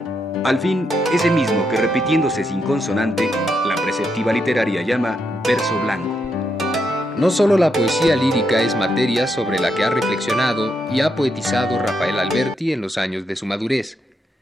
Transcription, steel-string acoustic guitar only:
X:1
M:2/4
L:1/8
Q:1/4=105
K:G
V:1 name="Steel-string acoustic guitar"
G,, [G,B,D] D, [G,B,D] | A,, [A,CE] E,, [A,CE] | C, [G,C_E] G,, [G,CE] | D, [A,DF] A,, [A,DF] |
A,, [A,DF] A,, [A,DF] | C, [CEG] G,, [CEG] | D, [CDF] A,, [CDF] | G,, [G,B,D] D, [G,B,D] |
E,, [G,B,E] B,, [G,B,E] | D, [A,DF] A,, [A,DF] | G,, [G,B,D] D, [G,B,D] |]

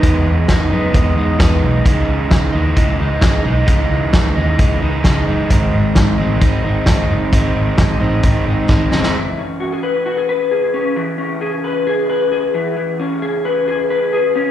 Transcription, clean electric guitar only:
X:1
M:4/4
L:1/16
Q:1/4=132
K:E
V:1 name="Clean electric guitar"
[E,G,B,D]2 G,2 C D B,2 G,2 D2 B,2 D2 | C,2 E,2 D2 G,2 E,2 D2 G,2 D2 | C,2 E,2 D2 G,2 E,2 D2 G,2 D2 | G,,2 G,2 D2 ^B,2 D,2 D2 B,2 D2 |
G,,2 G,2 C D ^B,2 D,2 D2 B,2 C D | E,2 C2 F G B2 F G B2 G2 C2 | E,2 C2 G2 B2 G2 B2 G2 E,2 | E,2 C2 G2 B2 G2 B2 G2 C2 |]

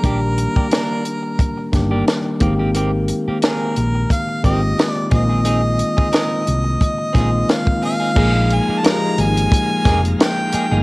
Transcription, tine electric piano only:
X:1
M:4/4
L:1/16
Q:"Swing 16ths" 1/4=89
K:Bbmix
V:1 name="Tine electric piano"
[E,G,B,DG]6 z4 [E,G,B,DG]4 [E,A,B,CG]2- | [E,A,B,CG]4 z6 [E,A,B,CFG]4 [E,A,B,CF]2- | [E,A,B,CF]4 z6 [E,A,B,CF]4- [E,A,B,CF] z | [F,A,B,EA]4 [F,A,B,EGA]6 z6 |]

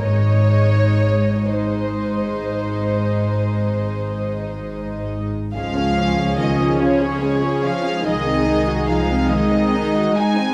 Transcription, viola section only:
X:1
M:12/8
L:1/16
Q:3/8=46
K:Db
V:1 name="Viola section"
[A,E]6 [A,E]16- [A,E] z | [F,D]12 [A,E]12 |]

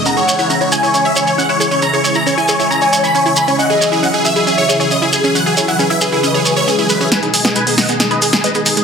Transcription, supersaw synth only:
X:1
M:4/4
L:1/16
Q:1/4=136
K:C#dor
V:1 name="Supersaw synth"
a c c c a c g c c e c c f c c c | a c c a c g c c a c c b c c b c | f G G G f G e G G c G G d G G G | f G G f G e G G d G G c G G B G |
[Bg] G G G [Bg] G [df] G G [Bd] G G [Bd] G G G |]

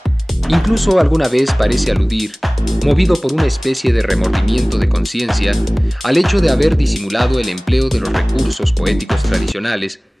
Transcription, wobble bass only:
X:1
M:4/4
L:1/16
Q:"Swing 16ths" 1/4=126
K:Em
V:1 name="Wobble bass" clef=bass
z2 E,,,4 E,,, z6 G,,, G,,, E,,, | A,,, z4 A,,,2 A,,,3 z6 | z2 A,,,4 A,,, A,,,3 z2 A,,,3 A,,, | A,,, z4 A,,,2 A,,,3 z6 |
z2 A,,,4 A,,, z2 G,,,2 z2 A,,,2 A,,, |]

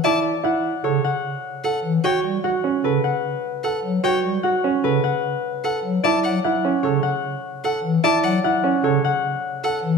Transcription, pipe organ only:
X:1
M:5/4
L:1/8
Q:1/4=150
K:D
V:1 name="Pipe organ" clef=bass
z4 C, z4 E, | z G, z2 C, z4 F, | z G, z2 C, z4 F, | z F, z2 C, z4 E, |
z F, z2 C, z4 E, |]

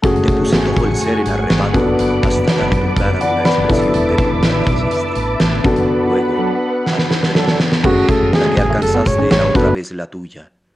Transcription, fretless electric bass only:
X:1
M:4/4
L:1/16
Q:1/4=123
K:F#m
V:1 name="Fretless electric bass" clef=bass
F,,,2 z F,,, G,,,2 A,,,2 z2 G,,,2 G,,,2 F,,,2 | F,,,2 F,,,2 z F,,, F,,2 F,,,2 z3 F,,, E,,, F,,, | E,,,2 z E,,, A,,,2 B,,,2 z2 A,,,2 A,,,2 F,,,2 | z16 |
F,,,2 z F,,, z2 A,,,2 F,,,2 G,,,2 G,,,2 F,,,2 |]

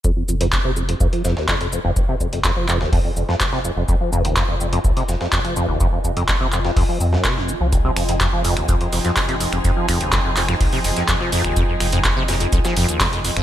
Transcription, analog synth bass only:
X:1
M:4/4
L:1/16
Q:1/4=125
K:Fm
V:1 name="Analog synth bass" clef=bass
z2 F,,,2 z F,,,2 z C,, z F,,, z F,,,2 z F,,, | z2 F,,,2 z F,,,2 z C,, z F,,, z F,,,2 z F,,, | z2 F,,,2 z F,,,2 z C,, z F,,, z F,,,2 z F,,, | z2 F,,,2 z F,,,2 z C,, z F,, z F,,,2 z C,,- |
C,, z F,,,2 z F,,,2 z C,, z F,,, z F,,,2 z F,,, | z2 F,,,2 z F,,,2 z C,, z F,,, z F,,,2 z F,,, | z2 F,,,2 z F,,,2 z C,, z F,,, z F,,,2 z F,,, |]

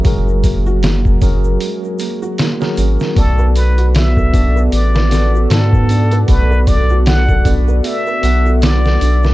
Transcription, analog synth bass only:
X:1
M:4/4
L:1/8
Q:"Swing 16ths" 1/4=77
K:Bdor
V:1 name="Analog synth bass" clef=bass
F,,,4 z3 G,,, | B,,,4 A,,,2 G,,2 | B,,,4 z B,,,2 B,,, |]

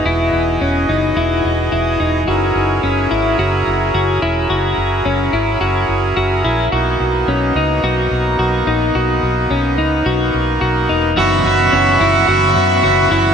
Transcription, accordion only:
X:1
M:4/4
L:1/8
Q:1/4=108
K:F#mix
V:1 name="Accordion"
[E,B,FGd]8 | [F,CEA]8- | [F,CEA]8 | [A,B,D]8- |
[A,B,D]8 | [Febc']8 |]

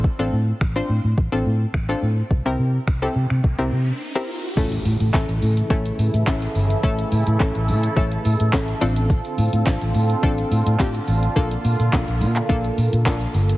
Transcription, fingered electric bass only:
X:1
M:4/4
L:1/16
Q:1/4=106
K:Aphr
V:1 name="Fingered electric bass" clef=bass
z A,,, A,,2 A,,,2 A,, A,, A,,, A,,, A,,2 A,,,2 A,,2 | C,, C,, C,2 C,,2 C, C, C,, C,, C,2 z4 | A,,,2 A,, A,, A,,, A,,, A,,2 A,,,2 A,, A,, A,,,2 G,,,2 | A,,,2 A,, A,, A,,, A,,, A,,2 A,,,2 A,, A,, A,,,2 A,,,2- |
A,,,2 A,, A,, A,,, A,,, A,,2 A,,,2 A,, A,, z2 A,,,2 | B,,,2 B,, B,, B,,, B,,, B,,2 B,,,2 B,, B,, B,,,2 G,,,2 |]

